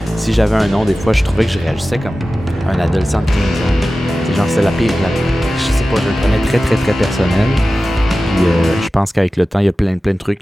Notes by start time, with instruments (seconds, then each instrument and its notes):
Already playing: steel-string acoustic guitar A2 E3 C4
0.06 picked electric bass A1, steel-string acoustic guitar A3, closed hi-hat
0.33 steel-string acoustic guitar C4, kick, closed hi-hat
0.46 closed hi-hat
0.59 picked electric bass F#1, steel-string acoustic guitar E3, snare, closed hi-hat
0.86 steel-string acoustic guitar A3, closed hi-hat
1.14 picked electric bass F1, steel-string acoustic guitar F2, kick, snare
1.41 steel-string acoustic guitar A3, snare
1.68 picked electric bass F1, steel-string acoustic guitar F3, high tom
1.93 picked electric bass F1, steel-string acoustic guitar C4, high tom
2.20 picked electric bass F1, steel-string acoustic guitar A3, mid tom
2.34 mid tom
2.47 steel-string acoustic guitar C4, mid tom
2.61 mid tom
2.74 picked electric bass D2, steel-string acoustic guitar F3, mid tom
2.88 floor tom
3.01 steel-string acoustic guitar A3, floor tom
3.15 floor tom
3.27 picked electric bass E1, steel-string acoustic guitar E2 B2 E3 G#3 B3 E4, kick, crash
3.54 steel-string acoustic guitar E3 G#3 B3 E4, closed hi-hat
3.69 kick
3.80 picked electric bass E1, steel-string acoustic guitar E3 G#3 B3 E4, snare, closed hi-hat
4.08 picked electric bass D2, steel-string acoustic guitar E2 B2 E3 G#3 B3 E4, closed hi-hat
4.35 picked electric bass E2, steel-string acoustic guitar E3 G#3 B3 E4, closed hi-hat
4.62 picked electric bass E1, steel-string acoustic guitar E3 G#3 B3 E4, closed hi-hat
4.89 picked electric bass E1, steel-string acoustic guitar E2 B2 E3 G#3 B3 E4, snare, closed hi-hat
5.16 picked electric bass E1, distorted electric guitar E2 B2, steel-string acoustic guitar E3 G#3 B3 E4, closed hi-hat
5.29 kick
5.42 picked electric bass C2, steel-string acoustic guitar C3 E3 G3 C4 E4, kick, closed hi-hat
5.69 steel-string acoustic guitar G3 C4 E4, kick, closed hi-hat
5.96 picked electric bass C2, steel-string acoustic guitar E3 G3 C4 E4, snare, closed hi-hat
6.23 picked electric bass A2, steel-string acoustic guitar C3 E3 G3 C4 E4, kick, closed hi-hat
6.49 picked electric bass C3, steel-string acoustic guitar E3 G3 C4 E4, closed hi-hat
6.64 snare
6.76 picked electric bass C2, steel-string acoustic guitar G3 C4 E4, closed hi-hat
7.03 picked electric bass C2, steel-string acoustic guitar C3 E3 G3 C4 E4, snare, closed hi-hat
7.30 picked electric bass G#1, distorted electric guitar C3, steel-string acoustic guitar G3 C4 E4, closed hi-hat
7.56 picked electric bass A1, steel-string acoustic guitar A2 E3 A3 C4 E4, kick, closed hi-hat
7.83 steel-string acoustic guitar A3 C4 E4, closed hi-hat
7.97 kick
8.09 picked electric bass A1, steel-string acoustic guitar E3 A3 C4 E4, snare, closed hi-hat
8.36 picked electric bass F#2, steel-string acoustic guitar A2 E3 A3 C4 E4, closed hi-hat
8.63 picked electric bass A2, steel-string acoustic guitar E3 A3 C4 E4, closed hi-hat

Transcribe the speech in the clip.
si j'avais un nom, des fois, je trouvais que je réagissais comme un adolescent de 15 ans. C'est genre, c'est la- je sais pas, je le prenais très, très, très personnel. Puis euh, je pense qu'avec le temps, il y a plein, plein de trucs.